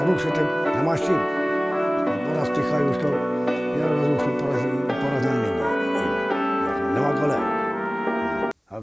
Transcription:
0.00 2.03 D2 medium
0.00 2.03 A2 medium
0.00 2.04 E3 medium
0.00 4.85 F#3 medium
0.00 0.30 D4 medium
0.00 4.85 D4 medium
0.00 0.31 E4 medium
0.00 0.31 F#4 medium
0.00 0.62 B4 medium
0.30 0.58 D4 medium
0.30 0.58 E4 medium
0.30 0.58 F#4 medium
0.65 0.93 D4 medium
0.65 0.93 E4 medium
0.65 0.93 F#4 medium
0.65 0.82 A4 medium
1.01 1.29 D4 medium
1.01 1.29 E4 soft
1.01 1.73 F#4 medium
1.01 1.29 A4 medium
1.36 1.64 D4 medium
1.36 1.64 E4 medium
1.36 1.64 F#4 medium
1.72 2.00 D4 medium
1.72 2.05 E4 medium
1.72 2.00 E4 medium
1.72 2.00 F#4 medium
2.06 4.85 B1 soft
2.06 4.85 F#2 medium
2.06 4.86 B2 medium
2.06 2.35 B3 medium
2.06 2.35 D4 medium
2.06 2.39 F#4 medium
2.06 2.35 F#4 medium
2.42 2.70 B3 medium
2.42 2.70 D4 medium
2.42 3.44 F#4 medium
2.42 2.70 F#4 medium
2.76 3.05 B3 medium
2.76 3.05 D4 soft
2.76 3.05 F#4 medium
3.12 3.40 B3 medium
3.12 3.40 D4 medium
3.12 3.41 A4 medium
3.47 3.75 B3 medium
3.47 3.76 D4 medium
3.47 3.76 F#4 loud
3.82 4.11 B3 medium
3.82 4.11 D4 medium
3.82 4.11 A4 medium
4.18 4.46 B3 medium
4.18 4.46 D4 medium
4.18 4.47 F#4 medium
4.18 4.51 B5 medium
4.53 4.81 B3 medium
4.53 4.82 D4 medium
4.53 4.82 F#4 medium
4.53 4.87 B4 medium
4.88 7.32 A1 medium
4.88 7.32 E2 medium
4.88 7.34 A2 medium
4.88 7.33 G3 medium
4.88 5.17 A3 medium
4.88 7.33 C#4 medium
4.88 5.17 C#4 medium
4.88 5.17 G4 medium
5.24 5.52 A3 medium
5.24 5.52 C#4 medium
5.24 5.52 A4 medium
5.59 5.87 A3 medium
5.59 5.88 C#4 medium
5.59 5.88 G4 medium
5.59 6.33 B4 medium
5.94 6.22 A3 medium
5.94 6.23 C#4 medium
5.94 6.23 G4 medium
6.30 6.58 A3 medium
6.30 6.58 C#4 medium
6.30 6.58 G4 medium
6.30 6.69 A4 medium
6.65 6.93 A3 medium
6.65 6.93 C#4 soft
6.65 6.94 G4 medium
6.65 7.40 G4 medium
7.01 7.29 A3 medium
7.01 7.29 C#4 medium
7.01 7.29 E4 medium
7.35 8.51 G1 soft
7.35 8.51 D2 soft
7.35 8.51 G2 medium
7.35 8.51 E3 medium
7.35 8.51 A#3 medium
7.35 7.93 A#3 medium
7.35 7.93 E4 medium
7.35 7.93 G4 medium
7.35 7.73 A4 medium
7.74 8.51 A#4 medium
8.07 8.35 A#3 medium
8.07 8.35 E4 soft
8.07 8.35 G4 medium
8.42 8.51 A#3 medium
8.42 8.51 E4 soft
8.42 8.51 G4 medium

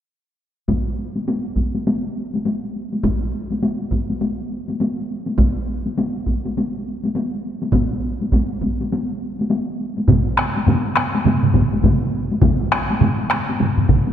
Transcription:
0.68 taiko medium
0.68 taiko high soft
1.16 taiko high soft
1.28 taiko high soft
1.56 taiko soft
1.56 taiko high soft
1.75 taiko high soft
1.87 taiko high soft
2.34 taiko high soft
2.45 taiko high soft
2.92 taiko high soft
3.03 taiko medium
3.03 taiko high soft
3.50 taiko high soft
3.62 taiko high soft
3.91 taiko medium
3.91 taiko high soft
4.10 taiko high soft
4.21 taiko high soft
4.68 taiko high soft
4.80 taiko high soft
5.27 taiko high soft
5.38 taiko medium
5.38 taiko high soft
5.86 taiko high soft
5.97 taiko high medium
6.27 taiko soft
6.27 taiko high soft
6.45 taiko high soft
6.57 taiko high soft
7.03 taiko high soft
7.15 taiko high medium
7.62 taiko high soft
7.73 taiko medium
7.73 taiko high medium
8.21 taiko high soft
8.32 taiko medium
8.32 taiko high medium
8.62 taiko medium
8.62 taiko high soft
8.80 taiko high soft
8.92 taiko high medium
9.39 taiko high soft
9.50 taiko high medium
9.97 taiko high soft
10.08 taiko medium
10.08 taiko low-mid medium
10.08 taiko mid medium
10.08 taiko high medium
10.37 taiko rim medium
10.56 taiko high soft
10.67 taiko low-mid medium
10.67 taiko mid medium
10.67 taiko high medium
10.96 taiko rim medium
11.14 taiko high soft
11.25 taiko low-mid medium
11.25 taiko mid medium
11.25 taiko high medium
11.43 taiko low-mid medium
11.43 taiko mid medium
11.54 taiko medium
11.54 taiko low-mid medium
11.54 taiko mid medium
11.54 taiko high soft
11.73 taiko high soft
11.83 taiko medium
11.83 taiko low-mid medium
11.83 taiko mid medium
11.83 taiko high medium
12.31 taiko high soft
12.42 taiko medium
12.42 taiko low-mid medium
12.42 taiko mid medium
12.42 taiko high medium
12.72 taiko rim medium
12.90 taiko high soft
13.01 taiko low-mid medium
13.01 taiko mid medium
13.01 taiko high medium
13.31 taiko rim medium
13.49 taiko high soft
13.60 taiko low-mid medium
13.60 taiko mid medium
13.60 taiko high medium
13.78 taiko low-mid medium
13.78 taiko mid medium
13.89 taiko medium
13.89 taiko low-mid loud
13.89 taiko mid medium
13.89 taiko high soft
14.07 taiko high soft

